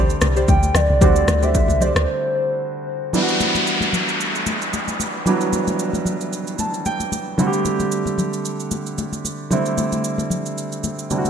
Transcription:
0.00 0.15 D2 loud
0.00 0.97 D3 medium
0.00 0.98 G3 medium
0.00 0.98 A3 medium
0.00 0.98 C4 medium
0.00 1.02 G4 medium
0.10 shaker medium
0.21 0.45 C2 loud
0.21 cross-stick medium
0.21 high conga medium
0.21 shaker medium
0.36 0.47 G4 medium
0.36 0.47 C5 medium
0.36 0.47 D5 medium
0.36 shaker medium
0.48 0.71 D2 loud
0.48 0.77 G5 loud
0.48 kick loud
0.48 high conga medium
0.48 shaker medium
0.63 high conga soft
0.63 shaker medium
0.75 0.88 D2 medium
0.75 1.45 D5 loud
0.75 cross-stick medium
0.75 high conga medium
0.75 low conga medium
0.75 shaker loud
0.90 1.00 C2 medium
1.01 1.25 D2 loud
1.01 3.10 D3 medium
1.01 3.10 G3 medium
1.01 3.10 A3 medium
1.01 3.11 C4 medium
1.01 3.11 F#4 medium
1.01 1.39 G4 medium
1.01 1.39 C5 medium
1.01 1.39 D5 loud
1.01 kick loud
1.01 low conga medium
1.01 shaker medium
1.16 shaker medium
1.28 1.64 D2 loud
1.28 cross-stick medium
1.28 high conga medium
1.28 shaker medium
1.42 1.78 G4 medium
1.42 1.78 C5 medium
1.42 1.79 D5 medium
1.42 1.84 E5 loud
1.42 high conga medium
1.42 shaker medium
1.55 kick loud
1.55 shaker medium
1.68 1.92 C2 medium
1.68 high conga medium
1.68 shaker medium
1.81 2.06 G4 medium
1.81 2.06 C5 medium
1.81 2.06 D5 medium
1.81 1.98 D5 loud
1.81 low conga medium
1.81 shaker medium
1.96 2.06 D2 medium
1.96 2.88 C5 medium
1.96 cross-stick loud
1.96 shaker medium
3.13 5.22 E3 medium
3.13 5.22 G3 medium
3.13 5.23 B3 medium
3.13 5.23 D4 medium
3.13 3.22 E4 medium
3.13 downlifter medium
3.13 low conga medium
3.13 shaker medium
3.22 5.27 F#4 medium
3.28 shaker medium
3.40 high conga medium
3.40 shaker medium
3.55 high conga medium
3.55 shaker medium
3.67 shaker medium
3.81 high conga medium
3.81 shaker soft
3.93 low conga medium
3.93 shaker medium
4.09 shaker soft
4.21 shaker medium
4.35 shaker soft
4.46 high conga medium
4.46 shaker medium
4.62 shaker soft
4.73 high conga medium
4.73 shaker medium
4.88 high conga soft
4.88 shaker medium
5.00 high conga medium
5.00 shaker medium
5.25 7.34 E3 medium
5.25 7.36 F#3 medium
5.25 7.35 G3 medium
5.25 7.35 B3 medium
5.25 7.35 D4 medium
5.25 low conga medium
5.25 shaker medium
5.41 shaker medium
5.53 high conga medium
5.53 shaker medium
5.67 high conga medium
5.67 shaker medium
5.79 shaker medium
5.93 high conga medium
5.93 shaker medium
6.05 low conga medium
6.05 shaker medium
6.21 shaker medium
6.33 shaker medium
6.47 shaker soft
6.59 6.84 A5 medium
6.59 high conga medium
6.59 shaker medium
6.74 shaker medium
6.85 7.35 G5 medium
6.85 high conga medium
6.85 shaker medium
7.00 high conga soft
7.00 shaker medium
7.12 high conga medium
7.12 shaker medium
7.38 9.47 D3 medium
7.38 9.47 G3 medium
7.38 9.47 A3 medium
7.38 9.48 C4 medium
7.38 7.47 F#4 medium
7.38 low conga medium
7.38 shaker medium
7.47 9.51 G4 medium
7.53 shaker medium
7.65 high conga medium
7.65 shaker medium
7.80 high conga medium
7.80 shaker medium
7.92 shaker medium
8.06 high conga medium
8.06 shaker medium
8.18 low conga medium
8.18 shaker medium
8.33 shaker soft
8.45 shaker medium
8.60 shaker soft
8.71 high conga medium
8.71 shaker medium
8.86 shaker soft
8.98 high conga medium
8.98 shaker medium
9.13 high conga soft
9.13 shaker medium
9.25 high conga medium
9.25 shaker medium
9.50 11.07 D3 medium
9.50 11.07 G3 medium
9.50 11.08 A3 medium
9.50 11.08 C4 medium
9.50 11.08 E4 medium
9.50 low conga medium
9.50 shaker medium
9.66 shaker medium
9.78 high conga medium
9.78 shaker medium
9.92 high conga medium
9.92 shaker medium
10.04 shaker medium
10.18 high conga medium
10.18 shaker medium
10.30 low conga medium
10.30 shaker medium
10.46 shaker soft
10.58 shaker medium
10.72 shaker soft
10.84 high conga medium
10.84 shaker medium
10.99 shaker soft
11.10 11.29 D3 medium
11.10 11.29 G3 medium
11.10 11.29 A3 medium
11.10 11.29 C4 medium
11.10 11.18 E4 medium
11.10 high conga medium
11.10 shaker medium
11.18 11.29 F#4 medium
11.25 high conga soft
11.25 shaker medium

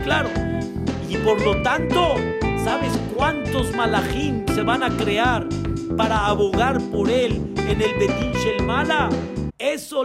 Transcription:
0.00 0.32 A3 medium
0.00 0.32 C4 medium
0.00 0.32 E4 medium
0.00 0.10 G4 medium
0.00 0.32 A4 loud
0.10 0.24 F#1 medium
0.10 0.61 E4 loud
0.10 closed hi-hat medium
0.25 snare soft
0.35 0.60 E1 loud
0.35 2.38 G3 medium
0.35 2.38 B3 medium
0.35 2.38 E4 medium
0.35 2.38 G4 medium
0.35 kick loud
0.35 closed hi-hat medium
0.61 closed hi-hat medium
0.76 1.00 E1 medium
0.87 snare loud
0.87 closed hi-hat medium
1.12 1.26 D2 loud
1.12 1.28 A4 medium
1.12 snare soft
1.12 closed hi-hat medium
1.27 1.39 B4 medium
1.27 muted fretless electric bass stroke soft
1.38 1.63 D2 medium
1.38 1.78 D5 medium
1.38 closed hi-hat medium
1.53 kick medium
1.64 closed hi-hat medium
1.78 2.03 B1 medium
1.78 1.90 B4 medium
1.90 2.16 B4 medium
1.90 snare loud
1.90 closed hi-hat medium
2.04 kick medium
2.16 2.29 E2 medium
2.16 2.42 A4 medium
2.16 closed hi-hat medium
2.41 2.66 A1 loud
2.41 4.44 A3 medium
2.41 4.44 C4 medium
2.41 4.44 E4 medium
2.41 2.68 G4 medium
2.41 4.44 A4 medium
2.41 kick loud
2.41 closed hi-hat medium
2.67 2.94 E4 medium
2.67 closed hi-hat medium
2.81 3.06 A1 medium
2.81 snare soft
2.93 snare loud
2.93 closed hi-hat medium
3.19 3.32 F#1 medium
3.19 3.46 D5 medium
3.19 kick medium
3.19 closed hi-hat medium
3.33 muted fretless electric bass stroke soft
3.45 3.69 F#1 medium
3.45 3.71 A4 medium
3.45 closed hi-hat medium
3.59 kick medium
3.70 4.47 G4 medium
3.70 closed hi-hat medium
3.85 4.09 E2 medium
3.96 snare medium
3.96 closed hi-hat medium
4.10 kick loud
4.22 4.35 G1 medium
4.22 closed hi-hat medium
4.47 4.72 A#1 loud
4.47 6.49 C4 medium
4.47 6.50 C#4 medium
4.47 6.50 E4 medium
4.47 5.99 E4 medium
4.47 6.50 G4 medium
4.47 kick loud
4.47 closed hi-hat medium
4.73 closed hi-hat medium
4.88 5.12 A#1 medium
4.88 snare soft
4.99 snare loud
4.99 closed hi-hat medium
5.25 5.38 G1 medium
5.25 kick medium
5.25 closed hi-hat medium
5.39 muted fretless electric bass stroke soft
5.51 5.75 G1 loud
5.51 closed hi-hat medium
5.65 kick medium
5.76 closed hi-hat medium
5.90 6.15 E2 medium
6.02 snare loud
6.02 closed hi-hat medium
6.16 kick medium
6.28 6.41 D#2 medium
6.28 closed hi-hat medium
6.53 6.78 E2 loud
6.53 8.55 G3 medium
6.53 8.55 B3 medium
6.53 8.55 E4 medium
6.53 8.55 G4 loud
6.53 kick loud
6.53 closed hi-hat medium
6.79 closed hi-hat medium
6.93 7.18 E2 medium
7.05 snare loud
7.05 closed hi-hat medium
7.30 7.44 D2 loud
7.30 kick medium
7.30 closed hi-hat medium
7.45 muted fretless electric bass stroke soft
7.56 7.81 D2 loud
7.56 7.72 G4 medium
7.56 closed hi-hat medium
7.70 7.83 A4 medium
7.70 kick medium
7.82 8.08 B4 medium
7.82 closed hi-hat medium
7.96 8.20 B1 medium
8.07 8.33 D5 medium
8.07 snare loud
8.07 closed hi-hat medium
8.22 kick medium
8.33 8.47 B1 loud
8.33 9.34 B4 medium
8.33 closed hi-hat medium
8.59 8.83 E2 loud
8.59 9.51 G3 medium
8.59 9.51 B3 medium
8.59 9.51 E4 medium
8.59 9.51 F#4 medium
8.59 kick loud
8.59 closed hi-hat medium
8.85 closed hi-hat medium
8.99 9.23 E2 medium
9.11 snare loud
9.11 closed hi-hat medium
9.36 9.50 D2 medium
9.36 closed hi-hat soft

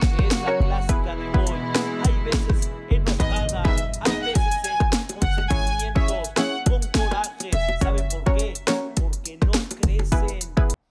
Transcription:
0.00 0.85 C#3 medium
0.00 0.87 F#3 medium
0.00 0.87 A#3 medium
0.00 0.87 F#4 medium
0.00 kick medium
0.00 snare medium
0.19 kick medium
0.19 cross-stick medium
0.30 cross-stick medium
0.30 snare loud
0.30 closed hi-hat medium
0.47 0.63 C#4 medium
0.47 0.63 F#4 medium
0.47 0.63 A#4 medium
0.47 0.63 C#5 medium
0.60 0.91 F#1 medium
0.89 1.72 E1 loud
0.89 3.18 B2 medium
0.89 3.17 E3 medium
0.89 3.18 G#3 medium
0.89 1.30 B3 medium
0.89 1.30 E4 medium
0.89 3.18 E4 medium
0.89 1.30 G#4 medium
0.89 1.30 B4 loud
0.89 kick loud
0.89 closed hi-hat medium
1.34 1.72 B3 medium
1.34 1.72 E4 medium
1.34 1.73 G#4 medium
1.34 1.73 B4 medium
1.34 kick medium
1.47 closed hi-hat medium
1.75 2.02 B3 medium
1.75 2.02 E4 medium
1.75 2.02 G#4 medium
1.75 2.03 B4 medium
1.75 cross-stick medium
1.75 snare loud
2.04 kick medium
2.04 closed hi-hat medium
2.32 kick medium
2.32 cross-stick medium
2.32 snare loud
2.49 kick medium
2.49 cross-stick medium
2.62 closed hi-hat medium
2.91 3.17 F#1 medium
3.07 snare medium
3.20 4.02 G#1 loud
3.20 3.38 B3 loud
3.20 3.38 D#4 medium
3.20 3.38 G#4 medium
3.20 3.38 B4 loud
3.20 3.33 D#5 loud
3.20 kick loud
3.20 closed hi-hat medium
3.20 impact medium
3.20 high bongo medium
3.36 closed hi-hat soft
3.49 closed hi-hat medium
3.65 3.80 B3 medium
3.65 3.80 D#4 medium
3.65 3.80 G#4 medium
3.65 3.80 B4 medium
3.65 3.75 E5 medium
3.65 kick medium
3.65 high bongo medium
3.78 closed hi-hat medium
3.94 closed hi-hat medium
4.05 4.25 B3 medium
4.05 4.25 D#4 medium
4.05 4.25 G#4 medium
4.05 4.25 B4 medium
4.05 4.19 D#5 medium
4.05 cross-stick loud
4.05 snare loud
4.05 closed hi-hat medium
4.05 low bongo medium
4.22 4.33 F#5 medium
4.35 4.48 G#5 medium
4.35 kick medium
4.35 closed hi-hat medium
4.35 high bongo medium
4.51 closed hi-hat medium
4.64 4.77 G#5 medium
4.64 closed hi-hat medium
4.80 kick medium
4.80 cross-stick medium
4.80 high bongo medium
4.92 cross-stick medium
4.92 snare loud
4.92 closed hi-hat medium
5.09 closed hi-hat medium
5.09 high bongo soft
5.22 5.48 F#1 medium
5.22 5.35 F#5 medium
5.22 kick medium
5.22 closed hi-hat medium
5.22 low bongo medium
5.38 high bongo medium
5.50 6.33 G#1 loud
5.50 5.69 C#4 medium
5.50 5.69 E4 medium
5.50 5.69 G#4 medium
5.50 5.69 C#5 loud
5.50 5.74 G#5 loud
5.50 kick loud
5.50 closed hi-hat medium
5.50 high bongo medium
5.67 closed hi-hat medium
5.79 closed hi-hat medium
5.95 6.11 C#4 medium
5.95 6.11 E4 medium
5.95 6.11 G#4 medium
5.95 6.11 C#5 medium
5.95 6.06 E5 medium
5.95 kick medium
5.95 high bongo medium
6.08 closed hi-hat medium
6.24 closed hi-hat medium
6.36 6.55 C#4 medium
6.36 6.55 E4 medium
6.36 6.56 G#4 medium
6.36 6.56 C#5 medium
6.36 6.50 F#5 medium
6.36 cross-stick loud
6.36 snare loud
6.36 closed hi-hat medium
6.36 low bongo medium
6.66 kick loud
6.66 closed hi-hat medium
6.66 high bongo medium
6.82 closed hi-hat medium
6.94 7.08 G#5 medium
6.94 kick medium
6.94 cross-stick medium
6.94 snare loud
6.94 closed hi-hat medium
7.11 cross-stick medium
7.11 high bongo medium
7.24 closed hi-hat medium
7.40 closed hi-hat medium
7.40 high bongo medium
7.52 7.79 E1 loud
7.52 7.65 E5 medium
7.52 closed hi-hat medium
7.52 low bongo medium
7.69 high bongo medium
7.81 8.64 F#1 loud
7.81 8.00 C#4 loud
7.81 8.00 F#4 medium
7.81 8.00 A#4 medium
7.81 8.00 C#5 loud
7.81 kick loud
7.81 closed hi-hat medium
7.81 high bongo medium
7.98 closed hi-hat medium
8.10 closed hi-hat medium
8.26 8.42 C#4 medium
8.26 8.42 F#4 medium
8.26 8.42 A#4 medium
8.26 8.42 C#5 medium
8.26 kick medium
8.26 high bongo medium
8.39 closed hi-hat medium
8.55 closed hi-hat medium
8.67 8.86 C#4 medium
8.67 8.86 F#4 medium
8.67 8.86 A#4 medium
8.67 8.86 C#5 medium
8.67 cross-stick loud
8.67 snare loud
8.67 closed hi-hat medium
8.67 low bongo medium
8.97 kick loud
8.97 closed hi-hat medium
8.97 high bongo medium
9.13 closed hi-hat medium
9.25 closed hi-hat medium
9.42 kick medium
9.42 cross-stick medium
9.42 high bongo medium
9.53 cross-stick medium
9.53 snare loud
9.53 closed hi-hat medium
9.71 closed hi-hat medium
9.71 high bongo medium
9.83 10.14 F#1 loud
9.83 kick medium
9.83 closed hi-hat medium
9.83 low bongo medium
9.99 high bongo medium
10.12 10.74 E1 loud
10.12 10.30 B3 medium
10.12 10.30 E4 medium
10.12 10.31 G#4 medium
10.12 10.31 B4 loud
10.12 kick loud
10.12 closed hi-hat medium
10.12 high bongo medium
10.28 closed hi-hat medium
10.41 closed hi-hat medium
10.57 10.72 B3 medium
10.57 10.72 E4 medium
10.57 10.73 G#4 medium
10.57 10.73 B4 medium
10.57 kick medium
10.57 high bongo medium
10.70 closed hi-hat medium

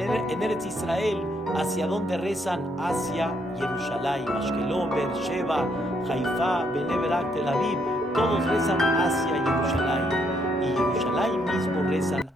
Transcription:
0.00 0.12 E2 medium
0.00 0.11 B2 medium
0.00 0.11 B3 medium
0.00 0.11 D4 medium
0.00 0.11 D5 medium
0.00 0.07 B5 medium
0.00 0.11 D6 medium
0.07 0.74 D2 medium
0.07 1.43 B4 medium
0.07 1.43 F#5 medium
0.07 1.47 B5 medium
0.41 0.72 D4 soft
0.41 0.72 F#4 medium
0.76 1.45 E2 medium
1.11 1.44 D4 medium
1.11 1.44 G4 medium
1.46 2.86 F#2 medium
1.46 2.51 A#4 medium
1.46 2.51 F#5 soft
1.46 2.54 A#5 medium
1.83 2.40 C#4 soft
2.20 2.76 F#3 medium
2.55 2.90 C#3 soft
2.89 4.23 B1 medium
2.89 3.57 B4 medium
2.89 3.57 F#5 medium
2.89 3.60 B5 medium
3.08 3.37 D4 medium
3.25 3.54 F#4 medium
3.44 3.71 F#3 soft
3.60 3.89 F#4 medium
3.60 4.23 F#5 medium
3.60 4.23 D6 medium
3.60 4.27 F#6 medium
3.80 4.05 D4 medium
3.95 4.21 F#4 medium
4.12 4.28 F#3 soft
4.27 5.53 C#2 medium
4.27 4.88 E5 medium
4.27 4.88 C#6 medium
4.27 4.91 E6 medium
4.45 4.70 C#4 medium
4.60 4.86 F#4 medium
4.77 5.02 A#3 medium
4.91 5.18 F#4 medium
4.91 5.53 C#5 medium
4.91 5.53 A#5 medium
4.91 5.56 C#6 medium
5.09 5.34 C#4 medium
5.25 5.50 F#4 medium
5.40 5.56 A#3 medium
5.55 6.86 B1 medium
5.55 6.21 B4 medium
5.55 6.21 F#5 medium
5.55 6.25 B5 medium
5.74 6.02 D4 medium
5.92 6.19 F#4 medium
6.09 6.36 B3 medium
6.24 6.52 F#4 medium
6.24 6.86 F#5 medium
6.24 6.86 D6 medium
6.24 6.90 F#6 loud
6.43 6.68 D4 medium
6.59 6.84 F#4 medium
6.75 6.91 B3 medium
6.89 8.13 D2 medium
6.89 7.50 D5 medium
6.89 7.50 B5 medium
6.89 7.53 D6 medium
7.07 7.32 D4 medium
7.22 7.48 F#4 medium
7.39 7.64 B3 medium
7.53 7.80 F#4 medium
7.53 8.13 B4 medium
7.53 8.13 F#5 medium
7.53 8.16 B5 medium
7.71 7.95 D4 medium
7.86 8.11 F#4 medium
8.02 8.17 B3 medium
8.15 9.42 E2 medium
8.15 8.46 E5 medium
8.15 8.46 C6 medium
8.15 8.48 E6 loud
8.32 8.58 C4 medium
8.47 8.74 E4 medium
8.47 8.79 F#5 medium
8.47 8.80 F#6 loud
8.65 8.91 G3 medium
8.80 9.07 E4 medium
8.80 9.42 G5 medium
8.80 9.42 E6 medium
8.80 9.45 G6 loud
8.97 9.23 C4 medium
9.13 9.39 E4 medium
9.30 9.46 G3 medium
9.46 10.74 E2 medium
9.46 9.77 E5 medium
9.46 9.77 C#6 medium
9.46 9.79 E6 loud
9.63 9.89 C#4 medium
9.78 10.06 F#4 medium
9.78 10.10 F#5 medium
9.78 10.10 F#6 loud
9.96 10.22 F#3 medium
10.11 10.38 F#4 medium
10.11 10.74 A#5 medium
10.11 10.74 F#6 medium
10.11 10.77 A#6 loud
10.28 10.54 C#4 medium
10.44 10.71 F#4 medium
10.61 10.78 F#3 medium
10.76 11.47 D2 medium
10.76 11.44 D5 medium
10.76 11.44 B5 medium
10.76 11.48 D6 loud
10.96 11.24 B3 medium
11.12 11.41 F#4 medium
11.31 11.49 F#3 medium
11.47 12.17 F#2 medium
11.47 12.14 A#5 medium
11.47 12.15 F#6 medium
11.47 12.18 A#6 medium
11.66 11.94 C#4 medium
11.85 12.12 F#4 medium
12.02 12.19 E3 soft
12.18 12.22 B5 medium
12.18 12.22 F#6 medium
12.18 12.22 B6 medium

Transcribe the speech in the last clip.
en Eretz Israel, ¿hacia dónde rezan? Hacia Jerusalén, Ashkelon, Beersheba, Haifa, Beneberak, Tel Aviv. Todos rezan hacia Jerusalén. Y Jerusalén mismo rezan